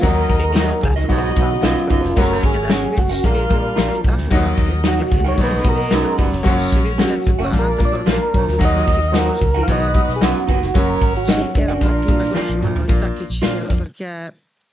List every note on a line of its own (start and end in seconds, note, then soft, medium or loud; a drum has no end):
0.01 0.41 D#2 medium
0.01 0.24 D#2 loud
0.01 0.36 F#3 loud
0.01 0.36 A#3 medium
0.01 0.36 D#4 medium
0.01 0.82 D#4 medium
0.01 0.36 F#4 loud
0.01 0.82 F#4 medium
0.01 0.85 A#4 loud
0.01 0.82 A#4 medium
0.01 0.82 D#5 medium
0.01 kick loud
0.01 closed hi-hat medium
0.29 0.71 D#2 medium
0.29 kick loud
0.29 closed hi-hat medium
0.55 0.90 F#3 medium
0.55 0.89 A#3 medium
0.55 0.68 D#4 medium
0.55 0.90 D#4 medium
0.55 0.68 F#4 medium
0.55 0.90 F#4 medium
0.55 0.69 A#4 medium
0.55 0.69 D#5 medium
0.55 snare loud
0.55 closed hi-hat medium
0.83 1.04 C#2 medium
0.83 0.95 G#4 medium
0.83 kick medium
0.83 closed hi-hat medium
0.96 1.07 D#4 medium
0.96 1.07 F#4 medium
0.96 1.06 A#4 medium
0.96 1.06 D#5 medium
1.08 1.30 B1 loud
1.08 1.32 G#2 medium
1.08 1.26 F#3 medium
1.08 1.26 B3 medium
1.08 1.26 D#4 medium
1.08 1.88 D#4 medium
1.08 1.64 F#4 medium
1.08 1.88 F#4 medium
1.08 1.26 F#4 medium
1.08 1.88 B4 medium
1.08 1.88 D#5 medium
1.08 kick medium
1.08 closed hi-hat loud
1.35 1.57 B2 loud
1.35 1.53 F#3 medium
1.35 1.53 B3 medium
1.35 1.54 D#4 medium
1.35 1.54 F#4 medium
1.35 kick loud
1.35 closed hi-hat medium
1.61 1.74 B1 medium
1.61 1.85 F#2 loud
1.61 1.96 F#3 medium
1.61 1.97 B3 medium
1.61 1.97 D#4 medium
1.61 1.76 D#4 medium
1.61 2.18 F4 medium
1.61 1.76 F#4 medium
1.61 1.76 B4 medium
1.61 1.77 D#5 loud
1.61 snare loud
1.61 closed hi-hat medium
1.90 2.00 F#1 medium
1.90 2.12 F#2 medium
1.90 2.00 D#4 medium
1.90 2.00 F#4 medium
1.90 2.00 B4 medium
1.90 2.01 D#5 medium
1.90 kick medium
1.90 closed hi-hat medium
2.03 2.14 F1 medium
2.03 snare soft
2.03 closed hi-hat medium
2.16 2.38 F#1 loud
2.16 2.54 F#2 medium
2.16 2.51 F#3 loud
2.16 2.50 A#3 medium
2.16 2.95 C#4 medium
2.16 2.51 C#4 medium
2.16 2.95 F#4 medium
2.16 2.51 F#4 loud
2.16 2.96 A#4 medium
2.16 2.42 A#4 loud
2.16 2.95 C#5 medium
2.16 kick loud
2.16 closed hi-hat medium
2.43 2.85 G#1 loud
2.43 3.00 G#4 medium
2.43 kick medium
2.43 closed hi-hat medium
2.70 3.04 F#3 medium
2.70 3.04 A#3 medium
2.70 2.83 C#4 loud
2.70 3.04 C#4 medium
2.70 2.83 F#4 medium
2.70 3.05 F#4 medium
2.70 2.83 A#4 loud
2.70 2.84 F#5 loud
2.70 snare loud
2.70 closed hi-hat medium
2.97 3.18 F#1 medium
2.97 3.25 F#4 medium
2.97 kick medium
2.97 closed hi-hat medium
3.10 3.21 C#4 soft
3.10 3.21 F#4 medium
3.10 3.21 A#4 medium
3.10 3.20 F#5 medium
3.23 3.45 A#1 loud
3.23 3.41 F3 medium
3.23 3.41 A#3 medium
3.23 3.41 D4 medium
3.23 3.41 F4 medium
3.23 4.04 F4 medium
3.23 4.03 A#4 medium
3.23 4.01 A#4 medium
3.23 4.03 D5 medium
3.23 4.04 F5 medium
3.23 kick medium
3.23 closed hi-hat loud
3.49 3.71 A#2 loud
3.49 3.67 F3 medium
3.49 3.67 A#3 medium
3.49 3.67 D4 medium
3.49 3.68 F4 medium
3.49 kick loud
3.49 closed hi-hat medium
3.76 3.88 A#1 medium
3.76 4.11 F3 medium
3.76 4.11 A#3 medium
3.76 4.11 D4 medium
3.76 3.89 F4 medium
3.76 4.12 F4 medium
3.76 3.90 A#4 medium
3.76 3.90 D5 medium
3.76 3.90 F5 medium
3.76 snare loud
3.76 closed hi-hat medium
4.03 4.15 B1 medium
4.03 4.26 D2 medium
4.03 kick medium
4.03 open hi-hat medium
4.18 4.28 D2 medium
4.18 snare soft
4.18 closed hi-hat medium
4.30 4.69 D#2 medium
4.30 4.52 D#2 loud
4.30 4.65 F#3 loud
4.30 4.65 A#3 loud
4.30 4.66 D#4 loud
4.30 5.11 D#4 medium
4.30 5.10 F#4 medium
4.30 4.66 F#4 loud
4.30 5.11 A#4 medium
4.30 5.11 D#5 medium
4.30 kick loud
4.30 closed hi-hat medium
4.58 4.99 D#2 medium
4.58 kick medium
4.58 closed hi-hat medium
4.71 closed hi-hat medium
4.84 5.19 F#3 medium
4.84 5.19 A#3 medium
4.84 4.97 D#4 medium
4.84 5.19 D#4 medium
4.84 4.97 F#4 medium
4.84 5.19 F#4 medium
4.84 4.98 A#4 medium
4.84 4.98 F#5 medium
4.84 snare loud
4.84 closed hi-hat loud
4.88 5.24 F#4 medium
5.11 5.33 C#2 medium
5.11 kick medium
5.11 closed hi-hat medium
5.24 5.35 D#4 medium
5.24 5.35 F#4 medium
5.24 5.35 A#4 medium
5.24 5.40 C#5 loud
5.24 5.35 F#5 medium
5.37 5.59 B1 loud
5.37 5.60 G#2 medium
5.37 5.55 F#3 medium
5.37 5.55 B3 medium
5.37 6.18 B3 medium
5.37 5.56 D#4 medium
5.37 6.18 D#4 medium
5.37 5.56 F#4 medium
5.37 6.18 F#4 medium
5.37 6.18 D#5 medium
5.37 kick medium
5.37 closed hi-hat loud
5.44 5.69 B4 loud
5.63 5.86 B2 medium
5.63 5.81 F#3 medium
5.63 5.82 B3 medium
5.63 5.82 D#4 medium
5.63 5.82 F#4 medium
5.63 kick loud
5.63 closed hi-hat medium
5.69 6.17 A#4 loud
5.90 6.02 B1 medium
5.90 6.14 F#2 loud
5.90 6.25 F#3 medium
5.90 6.25 B3 medium
5.90 6.26 D#4 medium
5.90 6.04 D#4 medium
5.90 6.26 F#4 medium
5.90 6.05 F#4 medium
5.90 6.05 B4 medium
5.90 6.06 F#5 loud
5.90 snare loud
5.90 closed hi-hat medium
6.18 6.29 F#1 medium
6.18 6.40 F#2 medium
6.18 6.28 D#4 medium
6.18 6.29 F#4 medium
6.18 6.29 B4 medium
6.18 6.29 F#5 medium
6.18 kick medium
6.18 closed hi-hat medium
6.32 6.42 F1 loud
6.32 snare soft
6.32 closed hi-hat medium
6.43 6.66 F#1 loud
6.43 6.84 F#2 medium
6.43 6.78 F#3 loud
6.43 6.78 A#3 loud
6.43 6.79 C#4 loud
6.43 7.24 C#4 medium
6.43 6.79 F#4 loud
6.43 7.25 F#4 medium
6.43 7.24 A#4 medium
6.43 7.24 C#5 medium
6.43 kick loud
6.43 closed hi-hat medium
6.72 7.03 A#1 medium
6.72 kick loud
6.72 closed hi-hat medium
6.86 closed hi-hat medium
6.98 7.33 F#3 medium
6.98 7.33 A#3 medium
6.98 7.11 C#4 medium
6.98 7.33 C#4 medium
6.98 7.12 F#4 medium
6.98 7.34 F#4 medium
6.98 7.12 A#4 medium
6.98 7.12 F#5 medium
6.98 snare loud
6.98 closed hi-hat medium
7.05 7.43 F#4 loud
7.26 7.37 G#1 medium
7.26 kick loud
7.26 closed hi-hat medium
7.39 7.50 F#1 medium
7.39 7.50 C#4 medium
7.39 7.49 F#4 medium
7.39 7.49 A#4 medium
7.39 7.49 F#5 medium
7.44 7.49 C#5 medium
7.51 7.74 A#1 loud
7.51 7.69 F3 medium
7.51 7.69 A#3 medium
7.51 7.70 D4 medium
7.51 8.32 D4 medium
7.51 7.70 F4 medium
7.51 8.32 F4 medium
7.51 8.32 A#4 medium
7.51 8.32 D5 medium
7.51 kick medium
7.51 closed hi-hat loud
7.59 7.81 A#4 loud
7.78 8.01 A#2 loud
7.78 7.96 F3 medium
7.78 7.96 A#3 medium
7.78 7.96 D4 medium
7.78 7.97 F4 medium
7.78 kick loud
7.78 closed hi-hat medium
7.85 7.96 D5 medium
8.06 8.17 A#1 loud
8.06 8.40 F3 medium
8.06 8.40 A#3 medium
8.06 8.41 D4 medium
8.06 8.19 F4 medium
8.06 8.41 F4 medium
8.06 8.19 A#4 medium
8.06 8.20 D5 medium
8.06 8.20 F5 medium
8.06 snare loud
8.06 closed hi-hat medium
8.12 8.65 A#4 loud
8.34 8.44 B1 loud
8.34 8.56 D2 medium
8.34 kick medium
8.34 open hi-hat medium
8.47 8.57 D2 loud
8.47 snare soft
8.47 closed hi-hat medium
8.58 8.81 D#2 loud
8.58 8.99 D#2 medium
8.58 8.93 F#3 loud
8.58 8.94 A#3 loud
8.58 8.94 D#4 medium
8.58 9.40 D#4 medium
8.58 8.94 F#4 loud
8.58 9.40 F#4 medium
8.58 9.40 D#5 medium
8.58 kick loud
8.58 closed hi-hat medium
8.63 9.40 A#4 medium
8.63 9.18 D#5 loud
8.88 9.29 D#2 medium
8.88 kick loud
8.88 closed hi-hat medium
9.02 closed hi-hat medium
9.12 9.47 F#3 medium
9.12 9.48 A#3 medium
9.12 9.48 D#4 medium
9.12 9.27 D#4 medium
9.12 9.48 F#4 medium
9.12 9.27 F#4 medium
9.12 9.27 A#4 medium
9.12 9.28 F#5 medium
9.12 snare loud
9.12 closed hi-hat loud
9.18 9.64 A#4 loud
9.41 9.62 C#2 medium
9.41 kick medium
9.41 closed hi-hat medium
9.54 9.65 D#4 medium
9.54 9.65 F#4 medium
9.54 9.64 A#4 medium
9.54 9.64 F#5 medium
9.63 9.69 F5 medium
9.67 9.98 B1 loud
9.67 9.89 G#2 medium
9.67 9.85 F#3 medium
9.67 9.85 B3 medium
9.67 10.47 B3 medium
9.67 10.47 D#4 medium
9.67 9.85 D#4 medium
9.67 10.47 F#4 medium
9.67 9.85 F#4 medium
9.67 10.47 B4 medium
9.67 kick medium
9.67 closed hi-hat loud
9.72 10.13 D#5 loud
9.94 10.11 F#3 medium
9.94 10.12 B3 medium
9.94 10.12 D#4 medium
9.94 10.12 F#4 medium
9.94 kick loud
9.94 closed hi-hat medium
10.08 10.19 B2 medium
10.08 snare soft
10.16 10.22 G#4 medium
10.20 10.32 B1 medium
10.20 10.43 F#2 loud
10.20 10.55 F#3 medium
10.20 10.55 B3 medium
10.20 10.55 D#4 medium
10.20 10.34 D#4 medium
10.20 10.55 F#4 medium
10.20 10.34 F#4 medium
10.20 10.77 F#4 loud
10.20 10.35 B4 medium
10.20 10.35 F#5 medium
10.20 snare loud
10.20 closed hi-hat loud
10.47 10.59 F#1 medium
10.47 10.70 D#2 medium
10.47 10.58 D#4 medium
10.47 10.58 F#4 medium
10.47 10.58 B4 medium
10.47 10.58 F#5 medium
10.47 kick medium
10.47 closed hi-hat medium
10.61 10.72 F1 medium
10.61 snare soft
10.61 closed hi-hat medium
10.74 10.96 F#1 loud
10.74 11.13 F#2 medium
10.74 11.08 F#3 loud
10.74 11.09 A#3 medium
10.74 11.09 C#4 medium
10.74 11.54 C#4 medium
10.74 11.09 F#4 loud
10.74 11.54 F#4 medium
10.74 11.54 A#4 medium
10.74 11.14 A#4 loud
10.74 11.54 C#5 medium
10.74 kick loud
10.74 closed hi-hat medium
11.02 11.43 G#1 medium
11.02 kick loud
11.02 closed hi-hat medium
11.16 11.30 F#4 medium
11.16 closed hi-hat medium
11.27 11.62 F#3 medium
11.27 11.62 A#3 medium
11.27 11.62 C#4 medium
11.27 11.41 C#4 medium
11.27 11.42 D#4 medium
11.27 11.41 F#4 medium
11.27 11.63 F#4 medium
11.27 11.41 A#4 medium
11.27 11.42 F#5 loud
11.27 snare loud
11.27 closed hi-hat medium
11.55 11.76 F#1 medium
11.55 12.33 D4 medium
11.55 kick loud
11.55 closed hi-hat medium
11.68 11.79 C#4 medium
11.68 11.79 F#4 medium
11.68 11.79 A#4 medium
11.68 11.78 F#5 medium
11.81 12.02 A#1 medium
11.81 11.98 F3 medium
11.81 11.99 A#3 medium
11.81 12.62 A#3 medium
11.81 11.99 D4 medium
11.81 12.61 D4 medium
11.81 11.99 F4 medium
11.81 12.61 F4 medium
11.81 12.62 A#4 medium
11.81 kick medium
11.81 closed hi-hat loud
12.08 12.29 A#2 loud
12.08 12.25 F3 medium
12.08 12.26 A#3 medium
12.08 12.26 D4 medium
12.08 12.26 F4 medium
12.08 kick loud
12.08 closed hi-hat medium
12.22 snare soft
12.34 12.69 F3 medium
12.34 12.69 A#3 medium
12.34 12.69 D4 medium
12.34 12.69 F4 loud
12.34 12.48 F4 medium
12.34 12.48 A#4 medium
12.34 12.49 D5 medium
12.34 12.49 F5 medium
12.34 muted fingered electric bass stroke soft
12.34 snare medium
12.49 12.60 A#1 medium
12.63 12.84 D2 medium
12.63 12.83 A#2 loud
12.63 mid tom medium
12.76 floor tom loud
12.88 13.10 A#1 loud
12.88 13.27 A#2 medium
12.88 13.23 A#3 medium
12.88 13.23 D4 medium
12.88 13.23 F4 loud
12.88 kick loud
12.88 closed hi-hat medium
13.16 closed hi-hat medium
13.30 13.40 A#1 medium
13.42 13.64 A#2 loud
13.42 13.77 A#3 medium
13.42 13.77 D4 medium
13.42 13.55 F4 medium
13.42 13.77 F4 loud
13.42 13.55 A#4 medium
13.42 13.56 D5 medium
13.42 13.56 F5 medium
13.42 snare loud
13.42 closed hi-hat medium
13.56 closed hi-hat medium
13.70 13.89 F2 medium
13.70 kick medium
13.70 closed hi-hat medium